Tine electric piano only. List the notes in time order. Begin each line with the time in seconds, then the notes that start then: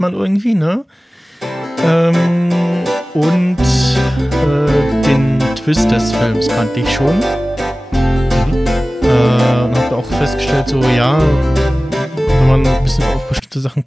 3.58 B3
4.17 C4
4.33 E4
4.69 C4
4.92 A3
5.76 A3
6.33 C4
6.46 D4
6.83 D4
7.05 F4
7.93 C4
8.52 C4
8.66 F4
9.02 C4
9.24 A3
10.11 B3
10.67 C4
10.81 D4
11.04 E4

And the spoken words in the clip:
man irgendwie, ne? Ähm, und äh, den Twist des Films kannte ich schon. Mhm. Äh, und habe auch festgestellt, so, ja, wenn man so ein bisschen auf bestimmte Sachen